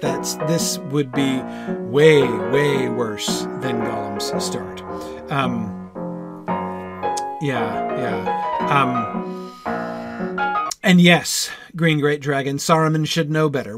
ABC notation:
X:1
M:4/4
L:1/16
Q:"Swing" 1/4=112
K:F#
V:1 name="Upright piano"
[FB]2 [Bd]12 [Ac] [FA] | [FB] [Ac] [GB] [FA] [DG]4 [=DF]2 [EG] [DF] [CE]2 [EG] [CE] | [CF]12 z4 | [ca]4 [Bg]4 [Af] [Ge] [Fd] [Ge] [Af] [Bg] [db] [ca] |
[db] [ec'] [fd']8- [fd']3 [ge'] [fd'] [ec'] |]
V:2 name="Upright piano" clef=bass
[B,,,B,,]4 [F,B,F]4 [A,,,A,,]4 [F,CF]4 | [B,,,B,,]4 [F,B,]4 [B,,,B,,F,B,]4 [C,,C,G,]4 | [F,,,F,,]4 [D,,,D,,]4 [F,,,F,,]4 [E,,,E,,]4 | [F,,,F,,]4 [C,CF]4 [A,,,A,,]4 [F,CF]4 |
[B,,,B,,]4 [F,B,F]4 [A,,,A,,]4 [F,CF]4 |]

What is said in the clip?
That this would be way, way worse than Gollum's start. Um, yeah, yeah. Um, and yes, Green Great Dragon, Saruman should know better.